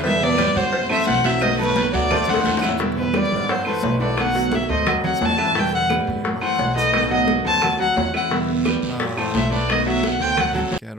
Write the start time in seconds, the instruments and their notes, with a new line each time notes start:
Already playing: upright bass E2
0.04 steel-string acoustic guitar B2 D3 G3 B3 E4, grand piano E3 E4 E5, nylon-string guitar B3, violin E5, cowbell, high conga, long guiro
0.22 nylon-string guitar B3, violin D5, high conga
0.38 steel-string acoustic guitar D3 G3 B3 E4, grand piano G3 G4 B4, cowbell, high conga, short guiro, claves
0.55 upright bass F#2, nylon-string guitar A3, grand piano F#4 F#5, violin C5, short guiro
0.73 muted steel-string acoustic guitar stroke, cowbell, high conga, long guiro
0.89 steel-string acoustic guitar E3 A3 E4 F#4, grand piano A3 A4 C5, nylon-string guitar C4, violin E5, high conga, claves
1.07 upright bass B1, steel-string acoustic guitar E3 A3 E4 F#4, nylon-string guitar C4, violin F#5, cowbell, high conga, short guiro
1.24 steel-string acoustic guitar E3 A3 E4 F#4, grand piano F#3 F#4 F#5, nylon-string guitar C4, violin E5, cowbell, high conga, short guiro
1.41 steel-string acoustic guitar B2 D#3 A3 B3 F#4, nylon-string guitar B3, violin D#5, cowbell, long guiro, claves
1.58 nylon-string guitar F#3, grand piano A3 A4 B4, violin B4, high conga
1.76 steel-string acoustic guitar D#3 A3 B3 F#4, cowbell, high conga, short guiro
1.93 upright bass D2, grand piano F#3 F#4 F#5, nylon-string guitar A3, violin D5, short guiro
2.10 grand piano A3 A4 C5, muted steel-string acoustic guitar stroke, cowbell, high bongo, high conga, low conga, long guiro, claves
2.27 upright bass D2, grand piano A3 A4 C5, steel-string acoustic guitar A3 C4 F#4, nylon-string guitar D4, violin F#5, high conga, low conga
2.34 high bongo
2.44 upright bass E2, steel-string acoustic guitar D3 A3 C4 F#4, cowbell, high conga, short guiro
2.57 steel-string acoustic guitar F#4, low bongo
2.62 grand piano E3 E4 E5, steel-string acoustic guitar A3 C4, high conga, short guiro, claves
2.69 low bongo
2.79 steel-string acoustic guitar B2 D3 G3 B3 E4, grand piano E3 E4 E5, high bongo
2.97 violin B4, high bongo, high conga
3.13 steel-string acoustic guitar D3 G3 B3 E4, grand piano G3 G4 B4, violin D5, high bongo, high conga, claves
3.31 upright bass F#2, high bongo, high conga
3.48 grand piano F#3 F#4 F#5, violin C5, muted steel-string acoustic guitar stroke, high bongo, high conga
3.65 steel-string acoustic guitar E3 A3 E4 F#4, grand piano A3 A4 C5, violin B4, high conga, claves
3.83 upright bass B1, steel-string acoustic guitar E3 A3 E4 F#4, high bongo, low bongo, high conga
4.00 steel-string acoustic guitar E3 A3 E4 F#4, grand piano A3 A4 B4, violin D5, high bongo
4.17 steel-string acoustic guitar B2 D#3 A3 B3 F#4, violin F#5, high bongo, claves
4.34 grand piano F#3 F#4 F#5, high bongo, high conga
4.52 steel-string acoustic guitar D#3 A3 B3 F#4, violin E5, high bongo, high conga
4.69 upright bass D2, grand piano A3 A4 C5, violin D#5, high bongo, high conga
4.86 grand piano F#3 F#4 F#5, muted steel-string acoustic guitar stroke, high bongo, high conga, low conga, claves
5.04 grand piano F#3 F#4 F#5, steel-string acoustic guitar A3 C4 F#4, violin F#5, high conga, low conga
5.21 upright bass E2, steel-string acoustic guitar D3 A3 C4 F#4, high bongo, low bongo, high conga
5.25 violin A5
5.38 grand piano E3 E4 E5, steel-string acoustic guitar A3 C4 F#4, high bongo, high conga, claves
5.55 steel-string acoustic guitar B2 D3 G3 B3 E4, grand piano E3 E4 E5, violin G5, high bongo, high conga
5.73 violin F#5, high bongo, high conga
5.89 steel-string acoustic guitar D3 G3 B3 E4, grand piano G3 G4 B4, high bongo, high conga, claves
6.07 upright bass F#2, high bongo
6.24 grand piano F#3 F#4 F#5, muted steel-string acoustic guitar stroke, high bongo, high conga
6.41 steel-string acoustic guitar E3 A3 E4 F#4, grand piano A3 A4 C5, violin F#5, high conga, claves
6.58 upright bass B1, steel-string acoustic guitar E3 A3 E4 F#4, high bongo, low bongo, high conga
6.76 steel-string acoustic guitar E3 A3 E4 F#4, grand piano A3 A4 B4, violin D#5, high bongo
6.93 steel-string acoustic guitar B2 D#3 A3 B3 F#4, high bongo, claves
7.10 grand piano F#3 F#4 F#5, violin D#5, high bongo, high conga
7.27 steel-string acoustic guitar D#3 A3 B3 F#4, high bongo, high conga
7.45 upright bass D2, grand piano A3 A4 C5, violin A5, high bongo, high conga
7.61 grand piano F#3 F#4 F#5, muted steel-string acoustic guitar stroke, high bongo, high conga, low conga, claves
7.77 grand piano F#3 F#4 F#5, steel-string acoustic guitar A3 C4 F#4, high conga
7.82 violin F#5
7.95 upright bass E2, steel-string acoustic guitar D3 A3 C4 F#4, high bongo, low bongo, high conga
8.13 grand piano E3 E4 E5, steel-string acoustic guitar A3 C4 F#4, violin F#5, high bongo, high conga, claves
8.29 steel-string acoustic guitar B2 D3 G3 B3 E4, grand piano E3 E4 E5, high bongo, high conga, long guiro
8.49 high bongo, high conga
8.65 steel-string acoustic guitar D3 G3 B3 E4, grand piano G3 G4 B4, high bongo, high conga, short guiro, claves
8.82 upright bass F#2, high bongo, short guiro
8.99 grand piano F#3 F#4 F#5, muted steel-string acoustic guitar stroke, high bongo, high conga, long guiro
9.17 steel-string acoustic guitar E3 A3 E4 F#4, grand piano A3 A4 C5, high conga, claves
9.34 upright bass B1, steel-string acoustic guitar E3 A3 E4 F#4, violin E5, high bongo, low bongo, high conga, short guiro
9.52 steel-string acoustic guitar E3 A3 E4 F#4, grand piano A3 A4 B4, violin D5, high bongo, high conga, short guiro
9.69 steel-string acoustic guitar B2 D#3 A3 B3 F#4, violin D#5, high bongo, high conga, long guiro, claves
9.86 grand piano F#3 F#4 F#5, violin E5, high bongo, high conga
10.03 steel-string acoustic guitar D#3 A3 B3 F#4, violin F#5, high bongo, high conga, short guiro
10.19 upright bass D2, grand piano A3 A4 C5, violin G5, high bongo, short guiro
10.37 grand piano F#3 F#4 F#5, violin F#5, muted steel-string acoustic guitar stroke, high bongo, high conga, low conga, long guiro, claves
10.55 grand piano F#3 F#4 F#5, steel-string acoustic guitar A3 C4 F#4, violin A4, high conga, low conga
10.71 upright bass E2, steel-string acoustic guitar D3 A3 C4 F#4, violin C5, high bongo, low bongo, high conga, short guiro